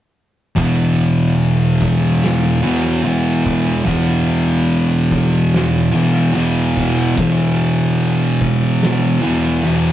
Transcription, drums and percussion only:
0.57 kick loud
0.57 open hi-hat medium
0.99 open hi-hat soft
1.40 open hi-hat medium
1.81 kick medium
1.81 open hi-hat medium
2.22 snare loud
2.22 open hi-hat medium
2.64 open hi-hat soft
3.04 open hi-hat medium
3.46 kick medium
3.46 snare soft
3.46 open hi-hat medium
3.87 kick loud
3.87 open hi-hat medium
4.29 open hi-hat soft
4.70 open hi-hat medium
5.11 kick medium
5.11 open hi-hat soft
5.53 snare loud
5.53 open hi-hat medium
5.94 open hi-hat soft
6.35 open hi-hat medium
6.77 kick medium
6.77 open hi-hat soft
7.17 kick loud
7.17 open hi-hat medium
7.59 open hi-hat soft
8.00 open hi-hat medium
8.40 kick medium
8.40 open hi-hat soft
8.81 snare loud
8.81 open hi-hat medium
9.23 open hi-hat soft
9.64 open hi-hat medium

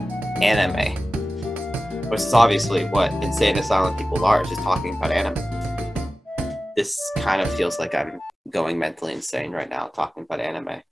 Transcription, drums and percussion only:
0.10 pandeiro soft
0.22 pandeiro medium
0.36 pandeiro medium
0.54 pandeiro medium
0.70 pandeiro soft
0.82 pandeiro medium
0.96 pandeiro medium
1.14 pandeiro medium
1.30 pandeiro soft
1.42 pandeiro soft
1.56 pandeiro medium
1.74 pandeiro medium
1.90 pandeiro soft
2.03 pandeiro medium
2.17 pandeiro medium
2.35 pandeiro medium
2.51 pandeiro soft
2.64 pandeiro medium
2.77 pandeiro medium
2.95 pandeiro medium
3.11 pandeiro soft
3.23 pandeiro medium
3.37 pandeiro medium
3.55 pandeiro medium
3.71 pandeiro soft
3.84 pandeiro medium
3.98 pandeiro medium
4.16 pandeiro medium
4.31 pandeiro soft
4.44 pandeiro medium
4.58 pandeiro medium
4.76 pandeiro medium
4.92 pandeiro soft
5.05 pandeiro medium
5.18 pandeiro medium
5.36 pandeiro medium
5.52 pandeiro soft
5.65 pandeiro medium
5.78 pandeiro medium
5.96 pandeiro medium
6.38 pandeiro medium
7.16 pandeiro loud
7.45 pandeiro medium

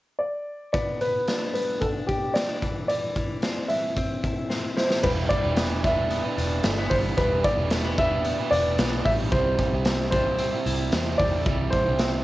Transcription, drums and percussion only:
0.74 kick loud
0.74 closed hi-hat medium
1.01 closed hi-hat medium
1.28 snare medium
1.28 closed hi-hat medium
1.55 closed hi-hat medium
1.82 kick medium
1.82 closed hi-hat medium
2.09 kick medium
2.09 closed hi-hat medium
2.35 snare loud
2.35 closed hi-hat medium
2.62 kick medium
2.62 closed hi-hat medium
2.90 closed hi-hat medium
3.16 kick medium
3.16 closed hi-hat medium
3.42 snare medium
3.42 closed hi-hat medium
3.70 closed hi-hat medium
3.97 kick medium
3.97 closed hi-hat medium
4.24 kick medium
4.24 closed hi-hat medium
4.50 snare soft
4.77 snare medium
4.91 snare medium
5.03 kick loud
5.03 crash medium
5.30 kick medium
5.30 closed hi-hat medium
5.57 snare loud
5.57 closed hi-hat medium
5.84 kick medium
5.84 closed hi-hat medium
6.11 closed hi-hat medium
6.38 closed hi-hat medium
6.64 snare loud
6.64 closed hi-hat medium
6.90 kick medium
6.90 open hi-hat medium
7.18 kick loud
7.18 closed hi-hat medium
7.44 kick medium
7.44 closed hi-hat medium
7.70 snare medium
7.70 closed hi-hat medium
7.98 kick loud
7.98 closed hi-hat medium
8.25 closed hi-hat medium
8.53 closed hi-hat medium
8.78 snare loud
8.78 closed hi-hat medium
9.05 kick medium
9.05 open hi-hat medium
9.32 kick loud
9.32 closed hi-hat medium
9.58 kick medium
9.58 closed hi-hat medium
9.85 snare loud
9.85 closed hi-hat medium
10.12 kick loud
10.12 closed hi-hat medium
10.39 closed hi-hat medium
10.66 closed hi-hat medium
10.92 snare loud
10.92 closed hi-hat medium
11.19 kick medium
11.19 open hi-hat medium
11.46 kick loud
11.46 closed hi-hat medium
11.72 kick medium
11.72 closed hi-hat medium
11.99 snare loud
11.99 closed hi-hat medium

